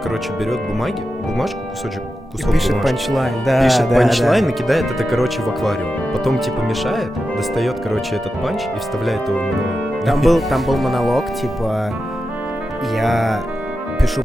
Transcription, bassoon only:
\new Staff \with { instrumentName = "Bassoon" } { \clef bass \time 3/4 \key g \minor \tempo 4 = 152 d2 fis,4 | g,2~ g,8 r8 | g,2 bes,4 | c2 d4 |
ees2. | d2 d8 r8 | g,2 bes,4 | c2. |
d2 fis4 | g2~ g8 r8 | f2. | g2. | }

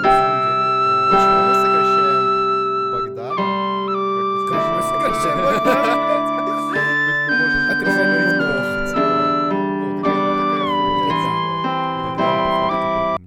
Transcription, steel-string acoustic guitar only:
\new Staff \with { instrumentName = "Steel-string acoustic guitar" } { \time 4/4 \key c \major \tempo 4 = 55 <c g'>4 <g a g'>2 g4 | <d, e'>8 a8 <a d' e'>4 d8 b8 <g b d'>8 d'8 | <e, d'>8 g8 <g b d'>4 e8 c'8 <g c' e'>8 e'8 | }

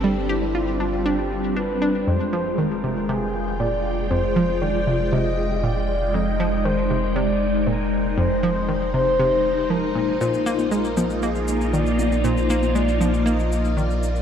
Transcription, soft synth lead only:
\new Staff \with { instrumentName = "Soft synth lead" } { \time 4/4 \key g \mixolydian \tempo 4 = 118 g'8 e'4 f'8 g'4 b'4 | \key f \dorian c''4 bes'4 aes'4 d''4 | c''4 d''4 ees''4 d''4 | ees''4 c''4 d''4 bes'4 |
c''4. c''4. bes'4 | c''4 bes'4 aes'4 d''4 | c''4 d''4 ees''4 d''4 | }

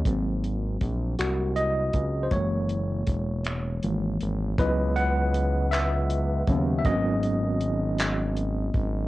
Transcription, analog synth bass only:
\new Staff \with { instrumentName = "Analog synth bass" } { \clef bass \time 6/8 \key cis \dorian \tempo 4. = 53 gis,,4 ais,,8 bis,,4 cis,8 | fis,,4 e,,4 gis,,8 gis,,8 | cis,2~ cis,8 dis,8 | gis,,2~ gis,,8 gis,,8 | }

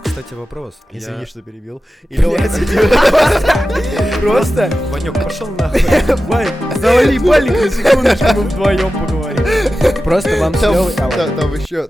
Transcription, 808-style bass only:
\new Staff \with { instrumentName = "808-style bass" } { \clef bass \time 4/4 \key c \minor \tempo 4 = 103 r1 | c,8. c,16 r8 g,,8 bes,,8. c,8 r16 d,16 r16 | c,8. c,16 r8 g,,8 c,8. c,16 r8 d,8 | g,,8. g,,16 r8 d,8 g,,8. aes,,8 r16 bes,,16 r16 |
g,,8. g,,16 r8 d,8 g,,8. g,,16 r8 g,,8 | }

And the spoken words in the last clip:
кстати, вопрос. Извини, Я- что перебил. Или. Просто... Ванек, пошел нахуй. Вань, завали балик на секундочку, мы вдвоем поговорим. Просто вам с Там, Лёвой- а, там еще,